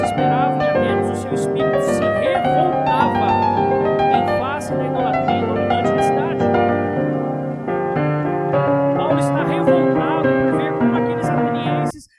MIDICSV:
0, 0, Header, 1, 2, 480
1, 0, Start_track
1, 0, Tempo, 283420
1, 1257, Time_signature, 4, 2, 24, 8
1, 20164, End_track
2, 0, Start_track
2, 0, Title_t, "Grand piano"
2, 0, Program_c, 0, 0
2, 55, Note_on_c, 0, 77, 88
2, 285, Note_on_c, 0, 50, 61
2, 289, Note_off_c, 0, 77, 0
2, 296, Note_on_c, 0, 54, 49
2, 303, Note_on_c, 0, 78, 91
2, 310, Note_on_c, 0, 60, 66
2, 969, Note_off_c, 0, 78, 0
2, 974, Note_off_c, 0, 50, 0
2, 980, Note_off_c, 0, 54, 0
2, 987, Note_off_c, 0, 60, 0
2, 1020, Note_on_c, 0, 74, 100
2, 1251, Note_off_c, 0, 74, 0
2, 1258, Note_on_c, 0, 43, 57
2, 1266, Note_on_c, 0, 53, 52
2, 1271, Note_on_c, 0, 72, 87
2, 1279, Note_on_c, 0, 58, 64
2, 1496, Note_off_c, 0, 72, 0
2, 1499, Note_on_c, 0, 67, 85
2, 1642, Note_off_c, 0, 67, 0
2, 1940, Note_off_c, 0, 43, 0
2, 1944, Note_off_c, 0, 53, 0
2, 1951, Note_off_c, 0, 58, 0
2, 2209, Note_on_c, 0, 48, 57
2, 2218, Note_on_c, 0, 51, 54
2, 2229, Note_on_c, 0, 55, 59
2, 2702, Note_on_c, 0, 75, 84
2, 2930, Note_off_c, 0, 75, 0
2, 2936, Note_on_c, 0, 73, 93
2, 3122, Note_off_c, 0, 48, 0
2, 3126, Note_off_c, 0, 51, 0
2, 3132, Note_off_c, 0, 55, 0
2, 3167, Note_off_c, 0, 73, 0
2, 3169, Note_on_c, 0, 43, 51
2, 3177, Note_on_c, 0, 53, 56
2, 3184, Note_on_c, 0, 74, 83
2, 3187, Note_on_c, 0, 58, 64
2, 3411, Note_off_c, 0, 74, 0
2, 3418, Note_on_c, 0, 75, 97
2, 3489, Note_off_c, 0, 43, 0
2, 3494, Note_off_c, 0, 53, 0
2, 3499, Note_off_c, 0, 58, 0
2, 3648, Note_off_c, 0, 75, 0
2, 3660, Note_on_c, 0, 74, 80
2, 3811, Note_off_c, 0, 74, 0
2, 3819, Note_on_c, 0, 72, 82
2, 3970, Note_off_c, 0, 72, 0
2, 3977, Note_on_c, 0, 77, 89
2, 4129, Note_off_c, 0, 77, 0
2, 4129, Note_on_c, 0, 50, 55
2, 4138, Note_on_c, 0, 54, 52
2, 4141, Note_on_c, 0, 78, 96
2, 4146, Note_on_c, 0, 60, 63
2, 4369, Note_off_c, 0, 78, 0
2, 4377, Note_on_c, 0, 75, 67
2, 4606, Note_off_c, 0, 75, 0
2, 4615, Note_on_c, 0, 79, 71
2, 4845, Note_off_c, 0, 79, 0
2, 4853, Note_on_c, 0, 81, 99
2, 5041, Note_off_c, 0, 50, 0
2, 5046, Note_off_c, 0, 54, 0
2, 5050, Note_off_c, 0, 60, 0
2, 5073, Note_on_c, 0, 43, 54
2, 5081, Note_on_c, 0, 53, 51
2, 5084, Note_off_c, 0, 81, 0
2, 5086, Note_on_c, 0, 82, 94
2, 5098, Note_on_c, 0, 58, 61
2, 5320, Note_off_c, 0, 82, 0
2, 5330, Note_on_c, 0, 79, 95
2, 5562, Note_off_c, 0, 79, 0
2, 5567, Note_on_c, 0, 81, 100
2, 5796, Note_on_c, 0, 80, 94
2, 5800, Note_off_c, 0, 81, 0
2, 5992, Note_off_c, 0, 43, 0
2, 5996, Note_off_c, 0, 53, 0
2, 6005, Note_off_c, 0, 58, 0
2, 6030, Note_on_c, 0, 48, 59
2, 6035, Note_off_c, 0, 80, 0
2, 6040, Note_on_c, 0, 51, 51
2, 6044, Note_on_c, 0, 79, 84
2, 6049, Note_on_c, 0, 55, 61
2, 6279, Note_off_c, 0, 79, 0
2, 6283, Note_on_c, 0, 72, 70
2, 6449, Note_on_c, 0, 74, 55
2, 6488, Note_off_c, 0, 74, 0
2, 6518, Note_off_c, 0, 72, 0
2, 6524, Note_on_c, 0, 75, 80
2, 6756, Note_on_c, 0, 79, 104
2, 6758, Note_off_c, 0, 75, 0
2, 6950, Note_off_c, 0, 48, 0
2, 6955, Note_off_c, 0, 51, 0
2, 6960, Note_off_c, 0, 55, 0
2, 6994, Note_off_c, 0, 79, 0
2, 6995, Note_on_c, 0, 43, 55
2, 7003, Note_on_c, 0, 53, 51
2, 7009, Note_on_c, 0, 77, 86
2, 7014, Note_on_c, 0, 58, 59
2, 7241, Note_off_c, 0, 77, 0
2, 7244, Note_on_c, 0, 74, 98
2, 7320, Note_off_c, 0, 43, 0
2, 7324, Note_off_c, 0, 53, 0
2, 7330, Note_off_c, 0, 58, 0
2, 7388, Note_off_c, 0, 74, 0
2, 7957, Note_on_c, 0, 50, 52
2, 7969, Note_on_c, 0, 54, 53
2, 7977, Note_on_c, 0, 60, 65
2, 8382, Note_on_c, 0, 77, 54
2, 8418, Note_off_c, 0, 77, 0
2, 8460, Note_on_c, 0, 78, 79
2, 8686, Note_off_c, 0, 78, 0
2, 8695, Note_on_c, 0, 76, 96
2, 8873, Note_off_c, 0, 50, 0
2, 8879, Note_off_c, 0, 54, 0
2, 8883, Note_off_c, 0, 60, 0
2, 8923, Note_off_c, 0, 76, 0
2, 8929, Note_on_c, 0, 43, 58
2, 8941, Note_on_c, 0, 53, 53
2, 8943, Note_on_c, 0, 77, 99
2, 8950, Note_on_c, 0, 58, 62
2, 9167, Note_off_c, 0, 77, 0
2, 9180, Note_on_c, 0, 69, 77
2, 9406, Note_off_c, 0, 69, 0
2, 9414, Note_on_c, 0, 74, 85
2, 9642, Note_off_c, 0, 74, 0
2, 9658, Note_on_c, 0, 77, 100
2, 9838, Note_off_c, 0, 43, 0
2, 9844, Note_off_c, 0, 53, 0
2, 9849, Note_off_c, 0, 58, 0
2, 9884, Note_off_c, 0, 77, 0
2, 9884, Note_on_c, 0, 48, 58
2, 9890, Note_on_c, 0, 51, 53
2, 9897, Note_on_c, 0, 75, 86
2, 9899, Note_on_c, 0, 55, 65
2, 10124, Note_off_c, 0, 75, 0
2, 10129, Note_on_c, 0, 79, 99
2, 10272, Note_off_c, 0, 79, 0
2, 10796, Note_off_c, 0, 48, 0
2, 10799, Note_off_c, 0, 51, 0
2, 10803, Note_off_c, 0, 55, 0
2, 10826, Note_on_c, 0, 43, 53
2, 10838, Note_on_c, 0, 53, 47
2, 10839, Note_on_c, 0, 79, 84
2, 10848, Note_on_c, 0, 58, 66
2, 10849, Note_on_c, 0, 67, 61
2, 10849, Note_on_c, 0, 70, 66
2, 10851, Note_on_c, 0, 74, 61
2, 11060, Note_off_c, 0, 70, 0
2, 11060, Note_off_c, 0, 74, 0
2, 11074, Note_off_c, 0, 79, 0
2, 11078, Note_on_c, 0, 77, 96
2, 11079, Note_off_c, 0, 67, 0
2, 11085, Note_on_c, 0, 74, 75
2, 11086, Note_on_c, 0, 65, 78
2, 11086, Note_on_c, 0, 70, 77
2, 11293, Note_off_c, 0, 74, 0
2, 11300, Note_off_c, 0, 70, 0
2, 11314, Note_off_c, 0, 77, 0
2, 11318, Note_off_c, 0, 65, 0
2, 11318, Note_on_c, 0, 74, 81
2, 11325, Note_on_c, 0, 70, 65
2, 11326, Note_on_c, 0, 62, 65
2, 11326, Note_on_c, 0, 67, 64
2, 11518, Note_off_c, 0, 43, 0
2, 11524, Note_off_c, 0, 53, 0
2, 11530, Note_off_c, 0, 58, 0
2, 11771, Note_off_c, 0, 67, 0
2, 11771, Note_off_c, 0, 70, 0
2, 11785, Note_on_c, 0, 50, 56
2, 11794, Note_on_c, 0, 54, 50
2, 11800, Note_on_c, 0, 60, 59
2, 11990, Note_off_c, 0, 74, 0
2, 11994, Note_off_c, 0, 62, 0
2, 12706, Note_off_c, 0, 50, 0
2, 12711, Note_off_c, 0, 54, 0
2, 12714, Note_off_c, 0, 60, 0
2, 13001, Note_on_c, 0, 53, 79
2, 13007, Note_on_c, 0, 65, 68
2, 13013, Note_on_c, 0, 67, 75
2, 13397, Note_off_c, 0, 53, 0
2, 13400, Note_off_c, 0, 65, 0
2, 13404, Note_off_c, 0, 67, 0
2, 13474, Note_on_c, 0, 50, 83
2, 13485, Note_on_c, 0, 62, 77
2, 13486, Note_on_c, 0, 74, 81
2, 13873, Note_off_c, 0, 50, 0
2, 13879, Note_off_c, 0, 62, 0
2, 13880, Note_off_c, 0, 74, 0
2, 13968, Note_on_c, 0, 53, 72
2, 13973, Note_on_c, 0, 65, 67
2, 13976, Note_on_c, 0, 67, 67
2, 14362, Note_off_c, 0, 53, 0
2, 14365, Note_off_c, 0, 65, 0
2, 14366, Note_off_c, 0, 67, 0
2, 14446, Note_on_c, 0, 49, 88
2, 14453, Note_on_c, 0, 61, 86
2, 14460, Note_on_c, 0, 73, 79
2, 14644, Note_off_c, 0, 49, 0
2, 14648, Note_off_c, 0, 61, 0
2, 14652, Note_off_c, 0, 73, 0
2, 14683, Note_on_c, 0, 49, 70
2, 14694, Note_on_c, 0, 61, 74
2, 14695, Note_on_c, 0, 73, 68
2, 15079, Note_off_c, 0, 49, 0
2, 15086, Note_off_c, 0, 61, 0
2, 15087, Note_off_c, 0, 73, 0
2, 15160, Note_on_c, 0, 53, 69
2, 15166, Note_on_c, 0, 65, 68
2, 15168, Note_on_c, 0, 68, 68
2, 15361, Note_off_c, 0, 53, 0
2, 15364, Note_off_c, 0, 65, 0
2, 15366, Note_off_c, 0, 68, 0
2, 15409, Note_on_c, 0, 49, 75
2, 15414, Note_on_c, 0, 61, 84
2, 15419, Note_on_c, 0, 73, 84
2, 15804, Note_off_c, 0, 49, 0
2, 15807, Note_off_c, 0, 61, 0
2, 15810, Note_off_c, 0, 73, 0
2, 15890, Note_on_c, 0, 52, 71
2, 15894, Note_on_c, 0, 64, 69
2, 15902, Note_on_c, 0, 67, 69
2, 16285, Note_off_c, 0, 52, 0
2, 16287, Note_off_c, 0, 64, 0
2, 16291, Note_off_c, 0, 67, 0
2, 16375, Note_on_c, 0, 48, 86
2, 16378, Note_on_c, 0, 60, 90
2, 16389, Note_on_c, 0, 72, 84
2, 16768, Note_off_c, 0, 48, 0
2, 16770, Note_off_c, 0, 60, 0
2, 16776, Note_off_c, 0, 72, 0
2, 16852, Note_on_c, 0, 51, 75
2, 16860, Note_on_c, 0, 63, 72
2, 16862, Note_on_c, 0, 67, 76
2, 17247, Note_off_c, 0, 51, 0
2, 17251, Note_off_c, 0, 63, 0
2, 17253, Note_off_c, 0, 67, 0
2, 17327, Note_on_c, 0, 48, 89
2, 17339, Note_on_c, 0, 60, 83
2, 17342, Note_on_c, 0, 72, 88
2, 17725, Note_off_c, 0, 48, 0
2, 17731, Note_off_c, 0, 60, 0
2, 17733, Note_off_c, 0, 72, 0
2, 17818, Note_on_c, 0, 51, 70
2, 17821, Note_on_c, 0, 63, 69
2, 17830, Note_on_c, 0, 67, 72
2, 18211, Note_off_c, 0, 51, 0
2, 18213, Note_off_c, 0, 63, 0
2, 18218, Note_off_c, 0, 67, 0
2, 18296, Note_on_c, 0, 46, 85
2, 18298, Note_on_c, 0, 58, 86
2, 18305, Note_on_c, 0, 70, 80
2, 18493, Note_off_c, 0, 46, 0
2, 18494, Note_off_c, 0, 58, 0
2, 18498, Note_off_c, 0, 70, 0
2, 18542, Note_on_c, 0, 46, 68
2, 18548, Note_on_c, 0, 58, 67
2, 18555, Note_on_c, 0, 70, 76
2, 18934, Note_off_c, 0, 46, 0
2, 18937, Note_off_c, 0, 58, 0
2, 18942, Note_off_c, 0, 70, 0
2, 19024, Note_on_c, 0, 50, 71
2, 19029, Note_on_c, 0, 62, 71
2, 19033, Note_on_c, 0, 65, 69
2, 19219, Note_off_c, 0, 50, 0
2, 19222, Note_off_c, 0, 62, 0
2, 19224, Note_off_c, 0, 65, 0
2, 19258, Note_on_c, 0, 46, 82
2, 19265, Note_on_c, 0, 58, 88
2, 19269, Note_on_c, 0, 70, 75
2, 19652, Note_off_c, 0, 46, 0
2, 19657, Note_off_c, 0, 58, 0
2, 19659, Note_off_c, 0, 70, 0
2, 19736, Note_on_c, 0, 50, 68
2, 19742, Note_on_c, 0, 62, 70
2, 19748, Note_on_c, 0, 65, 71
2, 20131, Note_off_c, 0, 50, 0
2, 20136, Note_off_c, 0, 62, 0
2, 20139, Note_off_c, 0, 65, 0
2, 20164, End_track
0, 0, End_of_file